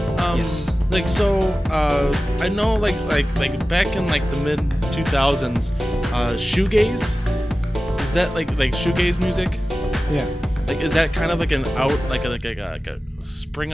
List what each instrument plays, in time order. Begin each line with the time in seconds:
0.08 analog synth bass G1, upright piano A3 E4 G4 A4 C5, shaker
0.19 upright piano F3 E4 G4 A4, finger snap, kick, snare, clap, tambourine, shaker
0.32 upright piano F3 E4 F4 A4 C5
0.43 open hi-hat, tambourine, shaker
0.57 shaker
0.68 kick, tambourine, shaker
0.81 analog synth bass F1, closed hi-hat, shaker
0.92 upright piano F3 E4 F4 A4 C5, open hi-hat, tambourine, shaker
1.05 analog synth bass C2, shaker
1.16 kick, snare, clap, tambourine, shaker
1.29 snare
1.41 analog synth bass F1, upright piano E4 F4 A4 D5, open hi-hat, tambourine, shaker
1.54 analog synth bass F1, shaker
1.65 analog synth bass G1, kick, tambourine, shaker
1.90 upright piano G3 D4 F#4 G4 B4, open hi-hat, tambourine, shaker
2.03 analog synth bass D1, upright piano G3 D4 F#4 G4 B4, shaker
2.14 upright piano G3 D4 F#4 G4 B4, kick, snare, clap, tambourine, shaker
2.27 upright piano G3 D4 F#4 G4 B4
2.38 open hi-hat, tambourine, shaker
2.52 shaker
2.63 kick, tambourine, shaker
2.76 analog synth bass G1, finger snap, shaker
2.87 analog synth bass G2, upright piano G3 D4 F#4 G4 B4, open hi-hat, tambourine, shaker
3.00 shaker
3.12 analog synth bass D2, kick, snare, clap, tambourine, shaker
3.36 analog synth bass A1, upright piano D4 F#4 G4 D5, finger snap, open hi-hat, tambourine, shaker
3.49 snare, shaker
3.60 kick, tambourine, shaker
3.73 finger snap, shaker
3.85 upright piano A3 E4 G4 A4 C5, open hi-hat, tambourine, shaker
3.98 analog synth bass G1, upright piano A3 E4 G4 A4 C5, shaker
4.09 upright piano F3 E4 G4 C5, finger snap, kick, snare, clap, tambourine, shaker
4.22 upright piano F3 E4 F4 A4 C5, shaker
4.34 open hi-hat, tambourine, shaker
4.47 shaker
4.58 kick, tambourine, shaker
4.71 analog synth bass F1, finger snap, closed hi-hat, shaker
4.82 analog synth bass C2, upright piano F3 E4 F4 A4 C5, open hi-hat, tambourine, shaker
4.95 analog synth bass A1, shaker
5.07 kick, snare, clap, tambourine, shaker
5.20 snare, shaker
5.31 upright piano E4 F4 A4 D5, open hi-hat, tambourine, shaker
5.44 shaker
5.56 analog synth bass G1, kick, ride, tambourine, shaker
5.80 upright piano G3 D4 F#4 G4 B4, open hi-hat, tambourine, shaker
5.93 analog synth bass D1, upright piano G3 D4 F#4 G4 B4, shaker
6.04 kick, snare, clap, ride, tambourine, shaker
6.17 upright piano G3 D4 F#4 G4 B4
6.29 open hi-hat, tambourine, shaker
6.42 shaker
6.53 kick, ride, tambourine, shaker
6.66 analog synth bass G1, finger snap, shaker
6.77 analog synth bass G2, upright piano G3 D4 F#4 G4 B4, open hi-hat, tambourine, shaker
6.91 shaker
7.02 analog synth bass D2, kick, snare, clap, ride, tambourine, shaker
7.26 analog synth bass A1, upright piano D4 F#4 G4 D5, finger snap, open hi-hat, tambourine, shaker
7.39 snare, shaker
7.51 kick, ride, tambourine, shaker
7.64 finger snap
7.75 upright piano A3 E4 G4 A4 C5, open hi-hat, tambourine, shaker
7.88 analog synth bass G1, upright piano A3 E4 G4 A4 C5, shaker
7.99 upright piano F3 E4, finger snap, kick, snare, clap, ride, tambourine, shaker
8.12 upright piano F3 E4 F4 A4 C5
8.24 open hi-hat, tambourine, shaker
8.37 shaker
8.48 kick, ride, tambourine, shaker
8.61 analog synth bass F1, closed hi-hat, shaker
8.73 upright piano F3 E4 F4 A4 C5, open hi-hat, tambourine, shaker
8.86 analog synth bass C2, shaker
8.97 kick, snare, clap, ride, tambourine, shaker
9.10 snare
9.21 analog synth bass F1, upright piano E4 F4 A4 D5, open hi-hat, tambourine, shaker
9.34 analog synth bass F1, shaker
9.46 analog synth bass G1, kick, ride, tambourine, shaker
9.70 upright piano G3 D4 F#4 G4 B4, open hi-hat, tambourine, shaker
9.83 analog synth bass D1, upright piano G3 D4 F#4 G4 B4, shaker
9.95 upright piano G3 D4 F#4 G4 B4, kick, snare, clap, ride, tambourine, shaker
10.08 upright piano G3 D4 F#4 G4 B4
10.19 open hi-hat, tambourine, shaker
10.32 shaker
10.43 kick, ride, tambourine, shaker
10.56 analog synth bass G1, finger snap, shaker
10.68 analog synth bass G2, upright piano G3 D4 F#4 G4 B4, open hi-hat, tambourine, shaker
10.81 shaker
10.92 analog synth bass D2, kick, snare, clap, ride, tambourine, shaker
11.16 analog synth bass A1, upright piano D4 F#4 G4 D5, finger snap, open hi-hat, tambourine, shaker
11.29 snare, shaker
11.41 kick, ride, tambourine, shaker
11.54 finger snap
11.65 upright piano A3 E4 G4 A4 C5, open hi-hat, tambourine, shaker
11.78 analog synth bass G1, upright piano A3 E4 G4 A4 C5, shaker
11.90 upright piano F3 E4 G4 A4 C5, finger snap, kick, snare, clap, ride, tambourine, shaker
12.03 upright piano F3 E4 F4 A4 C5, shaker
12.14 open hi-hat, tambourine, shaker
12.27 shaker